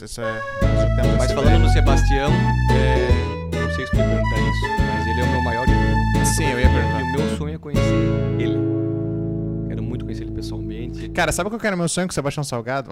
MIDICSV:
0, 0, Header, 1, 6, 480
1, 0, Start_track
1, 0, Key_signature, 3, "major"
1, 0, Tempo, 415225
1, 717, Time_signature, 4, 2, 24, 8
1, 5039, Tempo, 431034
1, 5999, Tempo, 462963
1, 6959, Tempo, 514580
1, 7919, Tempo, 570885
1, 8399, Tempo, 592300
1, 12289, End_track
2, 0, Start_track
2, 0, Title_t, "Accordion"
2, 0, Program_c, 0, 21
2, 254, Note_on_c, 0, 73, 72
2, 735, Note_on_c, 0, 76, 79
2, 739, Note_off_c, 0, 73, 0
2, 1189, Note_off_c, 0, 76, 0
2, 1207, Note_on_c, 0, 76, 74
2, 1647, Note_off_c, 0, 76, 0
2, 1682, Note_on_c, 0, 78, 85
2, 2124, Note_off_c, 0, 78, 0
2, 2183, Note_on_c, 0, 80, 89
2, 2615, Note_off_c, 0, 80, 0
2, 2669, Note_on_c, 0, 81, 92
2, 3565, Note_off_c, 0, 81, 0
2, 4113, Note_on_c, 0, 74, 83
2, 4542, Note_off_c, 0, 74, 0
2, 4607, Note_on_c, 0, 76, 85
2, 4864, Note_off_c, 0, 76, 0
2, 4890, Note_on_c, 0, 83, 100
2, 5349, Note_on_c, 0, 81, 94
2, 5363, Note_off_c, 0, 83, 0
2, 7887, Note_off_c, 0, 81, 0
2, 12289, End_track
3, 0, Start_track
3, 0, Title_t, "Steel-string acoustic guitar"
3, 0, Program_c, 1, 25
3, 3117, Note_on_c, 1, 69, 76
3, 3395, Note_off_c, 1, 69, 0
3, 3415, Note_on_c, 1, 73, 89
3, 3568, Note_off_c, 1, 73, 0
3, 3573, Note_on_c, 1, 71, 77
3, 3946, Note_off_c, 1, 71, 0
3, 8409, Note_on_c, 1, 73, 65
3, 11368, Note_off_c, 1, 73, 0
3, 12289, End_track
4, 0, Start_track
4, 0, Title_t, "Steel-string acoustic guitar"
4, 0, Program_c, 2, 25
4, 717, Note_on_c, 2, 56, 61
4, 727, Note_on_c, 2, 64, 64
4, 729, Note_on_c, 2, 69, 60
4, 963, Note_off_c, 2, 56, 0
4, 969, Note_off_c, 2, 64, 0
4, 969, Note_off_c, 2, 69, 0
4, 1194, Note_on_c, 2, 56, 77
4, 1203, Note_on_c, 2, 64, 81
4, 1203, Note_on_c, 2, 69, 90
4, 1325, Note_off_c, 2, 56, 0
4, 1330, Note_off_c, 2, 64, 0
4, 1330, Note_off_c, 2, 69, 0
4, 1670, Note_on_c, 2, 54, 57
4, 1688, Note_on_c, 2, 70, 69
4, 1689, Note_on_c, 2, 64, 62
4, 1919, Note_off_c, 2, 54, 0
4, 1928, Note_off_c, 2, 70, 0
4, 1929, Note_off_c, 2, 64, 0
4, 2146, Note_on_c, 2, 54, 76
4, 2152, Note_on_c, 2, 64, 72
4, 2162, Note_on_c, 2, 70, 84
4, 2281, Note_off_c, 2, 54, 0
4, 2284, Note_off_c, 2, 64, 0
4, 2289, Note_off_c, 2, 70, 0
4, 2650, Note_on_c, 2, 71, 65
4, 2889, Note_off_c, 2, 71, 0
4, 3118, Note_on_c, 2, 71, 84
4, 3247, Note_off_c, 2, 71, 0
4, 3599, Note_on_c, 2, 71, 61
4, 3844, Note_off_c, 2, 71, 0
4, 4087, Note_on_c, 2, 71, 81
4, 4212, Note_off_c, 2, 71, 0
4, 4566, Note_on_c, 2, 56, 60
4, 4575, Note_on_c, 2, 64, 68
4, 4585, Note_on_c, 2, 69, 69
4, 4809, Note_off_c, 2, 56, 0
4, 4813, Note_off_c, 2, 64, 0
4, 4818, Note_off_c, 2, 69, 0
4, 5040, Note_on_c, 2, 56, 77
4, 5052, Note_on_c, 2, 64, 85
4, 5053, Note_on_c, 2, 69, 89
4, 5167, Note_off_c, 2, 56, 0
4, 5173, Note_off_c, 2, 64, 0
4, 5174, Note_off_c, 2, 69, 0
4, 5517, Note_on_c, 2, 56, 63
4, 5524, Note_on_c, 2, 64, 64
4, 5529, Note_on_c, 2, 69, 63
4, 5763, Note_off_c, 2, 56, 0
4, 5766, Note_off_c, 2, 64, 0
4, 5769, Note_off_c, 2, 69, 0
4, 5988, Note_on_c, 2, 56, 74
4, 6001, Note_on_c, 2, 64, 77
4, 6005, Note_on_c, 2, 69, 95
4, 6120, Note_off_c, 2, 56, 0
4, 6126, Note_off_c, 2, 64, 0
4, 6128, Note_off_c, 2, 69, 0
4, 6469, Note_on_c, 2, 56, 60
4, 6477, Note_on_c, 2, 64, 68
4, 6478, Note_on_c, 2, 69, 65
4, 6718, Note_off_c, 2, 56, 0
4, 6722, Note_off_c, 2, 64, 0
4, 6723, Note_off_c, 2, 69, 0
4, 6952, Note_on_c, 2, 56, 77
4, 6960, Note_on_c, 2, 69, 86
4, 6963, Note_on_c, 2, 64, 84
4, 7080, Note_off_c, 2, 56, 0
4, 7084, Note_off_c, 2, 69, 0
4, 7085, Note_off_c, 2, 64, 0
4, 7431, Note_on_c, 2, 56, 56
4, 7438, Note_on_c, 2, 64, 64
4, 7440, Note_on_c, 2, 69, 64
4, 7678, Note_off_c, 2, 56, 0
4, 7681, Note_off_c, 2, 64, 0
4, 7682, Note_off_c, 2, 69, 0
4, 7927, Note_on_c, 2, 56, 70
4, 7932, Note_on_c, 2, 64, 82
4, 7936, Note_on_c, 2, 69, 84
4, 8050, Note_off_c, 2, 56, 0
4, 8052, Note_off_c, 2, 64, 0
4, 8054, Note_off_c, 2, 69, 0
4, 8420, Note_on_c, 2, 64, 79
4, 11411, Note_off_c, 2, 64, 0
4, 12289, End_track
5, 0, Start_track
5, 0, Title_t, "Steel-string acoustic guitar"
5, 0, Program_c, 3, 25
5, 709, Note_on_c, 3, 52, 63
5, 713, Note_on_c, 3, 49, 56
5, 713, Note_on_c, 3, 57, 62
5, 719, Note_on_c, 3, 68, 65
5, 722, Note_on_c, 3, 61, 63
5, 959, Note_off_c, 3, 52, 0
5, 961, Note_off_c, 3, 49, 0
5, 961, Note_off_c, 3, 57, 0
5, 964, Note_off_c, 3, 68, 0
5, 966, Note_off_c, 3, 61, 0
5, 1189, Note_on_c, 3, 49, 78
5, 1195, Note_on_c, 3, 52, 80
5, 1198, Note_on_c, 3, 61, 82
5, 1199, Note_on_c, 3, 57, 75
5, 1206, Note_on_c, 3, 68, 86
5, 1323, Note_off_c, 3, 49, 0
5, 1326, Note_off_c, 3, 52, 0
5, 1327, Note_off_c, 3, 61, 0
5, 1328, Note_off_c, 3, 57, 0
5, 1331, Note_off_c, 3, 68, 0
5, 1494, Note_on_c, 3, 68, 49
5, 1501, Note_on_c, 3, 61, 45
5, 1516, Note_on_c, 3, 57, 39
5, 1666, Note_off_c, 3, 68, 0
5, 1669, Note_on_c, 3, 49, 55
5, 1670, Note_off_c, 3, 61, 0
5, 1677, Note_off_c, 3, 57, 0
5, 1679, Note_on_c, 3, 52, 65
5, 1683, Note_on_c, 3, 61, 60
5, 1684, Note_on_c, 3, 58, 57
5, 1684, Note_on_c, 3, 66, 68
5, 1919, Note_off_c, 3, 49, 0
5, 1923, Note_off_c, 3, 52, 0
5, 1926, Note_off_c, 3, 58, 0
5, 1926, Note_off_c, 3, 61, 0
5, 1926, Note_off_c, 3, 66, 0
5, 2155, Note_on_c, 3, 49, 72
5, 2155, Note_on_c, 3, 58, 76
5, 2156, Note_on_c, 3, 52, 70
5, 2163, Note_on_c, 3, 61, 77
5, 2164, Note_on_c, 3, 66, 74
5, 2285, Note_off_c, 3, 49, 0
5, 2285, Note_off_c, 3, 52, 0
5, 2285, Note_off_c, 3, 58, 0
5, 2289, Note_off_c, 3, 61, 0
5, 2290, Note_off_c, 3, 66, 0
5, 2612, Note_on_c, 3, 47, 64
5, 2620, Note_on_c, 3, 57, 65
5, 2625, Note_on_c, 3, 62, 66
5, 2626, Note_on_c, 3, 54, 63
5, 2627, Note_on_c, 3, 66, 66
5, 2870, Note_off_c, 3, 47, 0
5, 2874, Note_off_c, 3, 57, 0
5, 2876, Note_off_c, 3, 62, 0
5, 2877, Note_off_c, 3, 54, 0
5, 2878, Note_off_c, 3, 66, 0
5, 3102, Note_on_c, 3, 47, 73
5, 3106, Note_on_c, 3, 54, 81
5, 3112, Note_on_c, 3, 62, 82
5, 3112, Note_on_c, 3, 66, 86
5, 3114, Note_on_c, 3, 57, 82
5, 3238, Note_off_c, 3, 47, 0
5, 3240, Note_off_c, 3, 54, 0
5, 3244, Note_off_c, 3, 57, 0
5, 3244, Note_off_c, 3, 62, 0
5, 3244, Note_off_c, 3, 66, 0
5, 3419, Note_on_c, 3, 66, 49
5, 3425, Note_on_c, 3, 62, 50
5, 3435, Note_on_c, 3, 57, 41
5, 3585, Note_off_c, 3, 62, 0
5, 3589, Note_off_c, 3, 66, 0
5, 3590, Note_on_c, 3, 52, 58
5, 3592, Note_off_c, 3, 57, 0
5, 3597, Note_on_c, 3, 59, 60
5, 3599, Note_on_c, 3, 62, 63
5, 3606, Note_on_c, 3, 68, 68
5, 3839, Note_off_c, 3, 52, 0
5, 3843, Note_off_c, 3, 59, 0
5, 3844, Note_off_c, 3, 62, 0
5, 3847, Note_off_c, 3, 68, 0
5, 4070, Note_on_c, 3, 52, 68
5, 4073, Note_on_c, 3, 59, 72
5, 4077, Note_on_c, 3, 68, 88
5, 4078, Note_on_c, 3, 62, 75
5, 4203, Note_off_c, 3, 52, 0
5, 4205, Note_off_c, 3, 59, 0
5, 4206, Note_off_c, 3, 68, 0
5, 4207, Note_off_c, 3, 62, 0
5, 4555, Note_on_c, 3, 49, 63
5, 4555, Note_on_c, 3, 52, 66
5, 4564, Note_on_c, 3, 61, 66
5, 4565, Note_on_c, 3, 57, 69
5, 4570, Note_on_c, 3, 68, 75
5, 4803, Note_off_c, 3, 49, 0
5, 4803, Note_off_c, 3, 52, 0
5, 4808, Note_off_c, 3, 57, 0
5, 4808, Note_off_c, 3, 61, 0
5, 4811, Note_off_c, 3, 68, 0
5, 5035, Note_on_c, 3, 49, 72
5, 5039, Note_on_c, 3, 52, 73
5, 5044, Note_on_c, 3, 68, 80
5, 5045, Note_on_c, 3, 57, 82
5, 5045, Note_on_c, 3, 61, 88
5, 5165, Note_off_c, 3, 49, 0
5, 5167, Note_off_c, 3, 52, 0
5, 5169, Note_off_c, 3, 68, 0
5, 5170, Note_off_c, 3, 57, 0
5, 5170, Note_off_c, 3, 61, 0
5, 5333, Note_on_c, 3, 68, 49
5, 5340, Note_on_c, 3, 61, 44
5, 5350, Note_on_c, 3, 57, 41
5, 5493, Note_off_c, 3, 57, 0
5, 5495, Note_on_c, 3, 49, 62
5, 5496, Note_off_c, 3, 61, 0
5, 5499, Note_on_c, 3, 52, 63
5, 5502, Note_off_c, 3, 68, 0
5, 5506, Note_on_c, 3, 57, 65
5, 5509, Note_on_c, 3, 61, 72
5, 5515, Note_on_c, 3, 68, 72
5, 5752, Note_off_c, 3, 49, 0
5, 5754, Note_off_c, 3, 52, 0
5, 5758, Note_off_c, 3, 57, 0
5, 5759, Note_off_c, 3, 61, 0
5, 5762, Note_off_c, 3, 68, 0
5, 5996, Note_on_c, 3, 49, 78
5, 6004, Note_on_c, 3, 52, 78
5, 6007, Note_on_c, 3, 57, 78
5, 6008, Note_on_c, 3, 68, 78
5, 6013, Note_on_c, 3, 61, 70
5, 6123, Note_off_c, 3, 49, 0
5, 6127, Note_off_c, 3, 52, 0
5, 6129, Note_off_c, 3, 57, 0
5, 6129, Note_off_c, 3, 68, 0
5, 6132, Note_off_c, 3, 61, 0
5, 6466, Note_on_c, 3, 49, 62
5, 6469, Note_on_c, 3, 52, 73
5, 6472, Note_on_c, 3, 57, 73
5, 6477, Note_on_c, 3, 61, 67
5, 6481, Note_on_c, 3, 68, 62
5, 6717, Note_off_c, 3, 49, 0
5, 6718, Note_off_c, 3, 52, 0
5, 6719, Note_off_c, 3, 57, 0
5, 6722, Note_off_c, 3, 61, 0
5, 6724, Note_off_c, 3, 68, 0
5, 6956, Note_on_c, 3, 49, 81
5, 6957, Note_on_c, 3, 61, 80
5, 6958, Note_on_c, 3, 57, 79
5, 6960, Note_on_c, 3, 52, 78
5, 6961, Note_on_c, 3, 68, 81
5, 7081, Note_off_c, 3, 49, 0
5, 7082, Note_off_c, 3, 61, 0
5, 7083, Note_off_c, 3, 52, 0
5, 7083, Note_off_c, 3, 57, 0
5, 7084, Note_off_c, 3, 68, 0
5, 7243, Note_on_c, 3, 68, 47
5, 7252, Note_on_c, 3, 57, 41
5, 7252, Note_on_c, 3, 61, 46
5, 7412, Note_off_c, 3, 57, 0
5, 7414, Note_off_c, 3, 68, 0
5, 7416, Note_off_c, 3, 61, 0
5, 7422, Note_on_c, 3, 49, 62
5, 7422, Note_on_c, 3, 52, 63
5, 7423, Note_on_c, 3, 57, 59
5, 7427, Note_on_c, 3, 61, 63
5, 7430, Note_on_c, 3, 68, 67
5, 7673, Note_off_c, 3, 49, 0
5, 7673, Note_off_c, 3, 52, 0
5, 7674, Note_off_c, 3, 57, 0
5, 7676, Note_off_c, 3, 61, 0
5, 7678, Note_off_c, 3, 68, 0
5, 7912, Note_on_c, 3, 49, 75
5, 7919, Note_on_c, 3, 52, 75
5, 7919, Note_on_c, 3, 57, 78
5, 7920, Note_on_c, 3, 61, 78
5, 7928, Note_on_c, 3, 68, 80
5, 8042, Note_off_c, 3, 49, 0
5, 8046, Note_off_c, 3, 52, 0
5, 8046, Note_off_c, 3, 57, 0
5, 8047, Note_off_c, 3, 61, 0
5, 8051, Note_off_c, 3, 68, 0
5, 8401, Note_on_c, 3, 45, 76
5, 8409, Note_on_c, 3, 52, 77
5, 8410, Note_on_c, 3, 49, 76
5, 8414, Note_on_c, 3, 57, 84
5, 8414, Note_on_c, 3, 61, 75
5, 8419, Note_on_c, 3, 68, 80
5, 11393, Note_off_c, 3, 45, 0
5, 11400, Note_off_c, 3, 52, 0
5, 11401, Note_off_c, 3, 49, 0
5, 11405, Note_off_c, 3, 57, 0
5, 11405, Note_off_c, 3, 61, 0
5, 11410, Note_off_c, 3, 68, 0
5, 12289, End_track
6, 0, Start_track
6, 0, Title_t, "Upright bass"
6, 0, Program_c, 4, 32
6, 715, Note_on_c, 4, 33, 72
6, 1482, Note_off_c, 4, 33, 0
6, 1667, Note_on_c, 4, 30, 74
6, 2437, Note_off_c, 4, 30, 0
6, 2628, Note_on_c, 4, 35, 79
6, 3398, Note_off_c, 4, 35, 0
6, 3579, Note_on_c, 4, 40, 81
6, 4353, Note_off_c, 4, 40, 0
6, 4543, Note_on_c, 4, 33, 74
6, 5317, Note_off_c, 4, 33, 0
6, 5509, Note_on_c, 4, 40, 72
6, 6282, Note_off_c, 4, 40, 0
6, 6464, Note_on_c, 4, 33, 84
6, 7240, Note_off_c, 4, 33, 0
6, 7413, Note_on_c, 4, 40, 75
6, 8208, Note_off_c, 4, 40, 0
6, 8393, Note_on_c, 4, 33, 83
6, 11352, Note_off_c, 4, 33, 0
6, 12289, End_track
0, 0, End_of_file